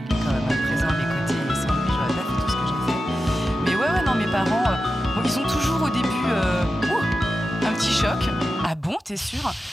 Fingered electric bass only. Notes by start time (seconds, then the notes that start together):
0.11 A1
0.40 G#1
0.70 A1
0.90 A1
1.19 A1
1.49 C#2
1.68 B1
1.99 A1
2.29 B1
2.48 B1
2.78 B1
3.07 E2
3.27 A1
3.58 E1
3.87 A1
4.06 A1
4.36 A1
4.65 B1
4.85 B1
5.15 A1
5.44 B1
5.64 B1
5.93 B1
6.23 E2
6.43 A1
6.72 G#1
7.02 A1
7.22 A1
7.51 A1
7.82 C#2
8.01 B1
8.31 A1
8.60 B1